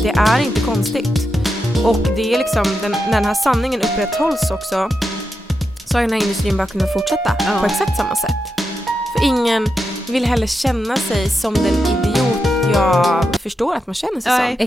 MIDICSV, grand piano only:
0, 0, Header, 1, 2, 480
1, 0, Start_track
1, 0, Key_signature, -3, "minor"
1, 0, Tempo, 594059
1, 1654, Time_signature, 4, 2, 24, 8
1, 10801, End_track
2, 0, Start_track
2, 0, Title_t, "Grand piano"
2, 0, Program_c, 0, 0
2, 0, Note_on_c, 0, 77, 92
2, 1141, Note_off_c, 0, 77, 0
2, 1650, Note_on_c, 0, 72, 74
2, 1704, Note_off_c, 0, 72, 0
2, 1888, Note_on_c, 0, 75, 106
2, 2368, Note_on_c, 0, 79, 102
2, 2385, Note_off_c, 0, 75, 0
2, 2819, Note_off_c, 0, 79, 0
2, 3094, Note_on_c, 0, 77, 96
2, 3331, Note_on_c, 0, 75, 98
2, 3341, Note_off_c, 0, 77, 0
2, 4020, Note_off_c, 0, 75, 0
2, 5495, Note_on_c, 0, 74, 81
2, 5736, Note_on_c, 0, 77, 83
2, 5742, Note_off_c, 0, 74, 0
2, 5958, Note_off_c, 0, 77, 0
2, 5971, Note_on_c, 0, 79, 99
2, 6196, Note_off_c, 0, 79, 0
2, 6210, Note_on_c, 0, 80, 98
2, 6434, Note_off_c, 0, 80, 0
2, 6447, Note_on_c, 0, 80, 91
2, 6898, Note_off_c, 0, 80, 0
2, 7166, Note_on_c, 0, 82, 97
2, 7393, Note_off_c, 0, 82, 0
2, 7405, Note_on_c, 0, 82, 105
2, 9057, Note_off_c, 0, 82, 0
2, 9330, Note_on_c, 0, 63, 89
2, 9569, Note_on_c, 0, 65, 93
2, 9579, Note_off_c, 0, 63, 0
2, 9811, Note_on_c, 0, 67, 102
2, 9819, Note_off_c, 0, 65, 0
2, 10056, Note_on_c, 0, 70, 113
2, 10060, Note_off_c, 0, 67, 0
2, 10289, Note_on_c, 0, 72, 105
2, 10302, Note_off_c, 0, 70, 0
2, 10514, Note_off_c, 0, 72, 0
2, 10533, Note_on_c, 0, 67, 98
2, 10774, Note_on_c, 0, 65, 100
2, 10781, Note_off_c, 0, 67, 0
2, 10801, Note_off_c, 0, 65, 0
2, 10801, End_track
0, 0, End_of_file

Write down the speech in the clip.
Det är inte konstigt. Och det är liksom, den, när den här sanningen upprätthålls också så har den här industrin bara kunnat fortsätta Ja. på exakt samma sätt. För ingen vill heller känna sig som den idiot jag förstår att man känner sig Nej, som.